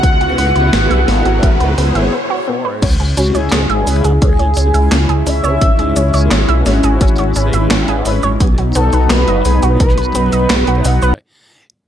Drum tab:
CC |----------------|x---------------|----------------|----------------|
HH |xxoxxxoxxxox----|xxxxxxoxxxxxxxo-|xxxxxxoxxxxxxxo-|xxxxxxoxxxxxxxo-|
SH |----------------|x-xxx-xxx-xxx-xx|x-xxx-xxx-xxx-xx|x-xxx-xxx-xxx-xx|
CP |----------------|----x-------x---|----x-------x---|----x-------x---|
SD |----o-o---------|----o-------o---|----o-o-----o---|----o-------o---|
BD |o-------o-------|o-------o-------|o-------o-------|o-------o-------|